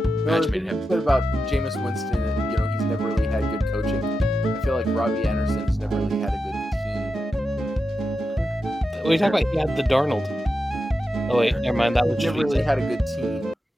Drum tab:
SD |-ooo--oooo|-ooo-oooo-|-ooo--oooo|-oo---oooo|
BD |o---o-----|o---o-----|o---o-----|o---o-----|

SD |-ooo--oooo|--oo-ooooo|--oo--o-o-|--oo-oo-o-|
BD |o---o-----|o---o-----|o---o-----|o---o-----|

SD |--oo-oo-o-|-o-o-ooooo|--oo-oo-o-|--oo-oo-o-|
BD |o---o-----|o---o-----|o---o-----|o---o-----|

SD |--oo-oo-o-|
BD |o---o-----|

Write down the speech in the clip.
No, Match the thing you said about Jameis Winston, uh, you know, he's never really had good coaching. I feel like Robbie Anderson has never really had a good team. We talk about he had the Darnold. Oh wait, never mind. That was He's just never really he had a good team.